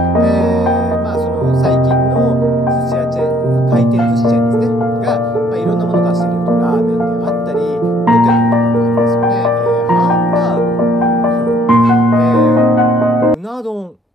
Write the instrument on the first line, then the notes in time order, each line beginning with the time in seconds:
grand piano
Already playing: F2 D#5 G5
0.15 A#3 D#5
0.41 A#4
0.66 G5
0.91 D#5
1.15 A#4
1.41 C3
1.65 C3 D#5
1.91 G5
2.16 A#3 D#5
2.42 A#4
2.67 G5
2.92 D#5
3.19 A#4
3.44 C3
3.72 A#2 D5
3.99 F5
4.25 A#3 D5
4.53 A4
4.81 F5
5.07 D5
5.35 A4
5.65 F3
5.94 F3 D5
6.20 F5
6.48 A#3 D5
6.72 A4
7.00 F5
7.27 D5
7.54 A4
7.82 F3
8.07 A#2 A#5
8.28 G5
8.52 D5
8.74 A#4
8.97 A#3 D5
9.23 G5
9.45 D5
9.66 A#4
9.89 F3 A#5
10.10 G5
10.33 D5
10.57 A#4
10.79 A#3 D5
11.01 G5
11.24 D5
11.47 A#4
11.69 A#2 C6
11.89 F#5
12.12 D#5
12.34 D#4 C5
12.56 C4 D#5
12.77 F#5
13.01 D#5
13.22 D#4 C5